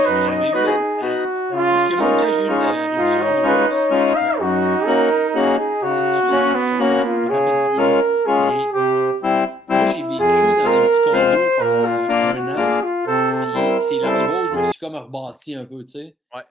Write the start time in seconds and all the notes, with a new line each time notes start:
Already playing: D#4
0.05 F#2 B4
0.29 D#5
0.54 B3 D#4 F#4 B4
0.66 G#4
1.02 B3 D#4 F#4
1.51 C#3 F4
1.99 G#3 C#4 D#4 F4 A#4
2.48 G#3 C#4 F4 G#4
2.96 G#2 F4
3.22 C#5
3.43 G#3 C#4 F4 B4
3.70 C#5
3.91 G#3 C#4 F4 D#5
4.16 F5
4.39 F#2 D#4 F#4
4.87 A#3 C#4 F#4 A#4
5.29 A#4
5.35 A#3 C#4 F#4 G#4
5.59 G#4
5.83 C#3 F#4
6.30 A#3 C#4 F#4
6.55 B3
6.79 A#3 C#4 F#4
7.05 F4
7.29 C#3 G#4
7.77 G#3 C#4 F4 A#4
8.26 G#3 C#4 F4 G#4
8.73 C3 G4
9.23 G3 C4 E4
9.70 G3 C4 E4
9.97 E4
10.18 F2 G#4
10.64 G#3 C4 F4 A#4
11.13 G#3 C4 F4 C5
11.60 A#2 A#4
11.85 F4
12.09 A#3 D4 F4
12.36 F#4
12.57 A#3 D4 F4 G#4
12.83 F4
13.07 C3 A4
13.32 A4
13.55 G3 C4 E4 A#4
14.03 G3 C4 E4 A4
14.50 F2
14.55 G#4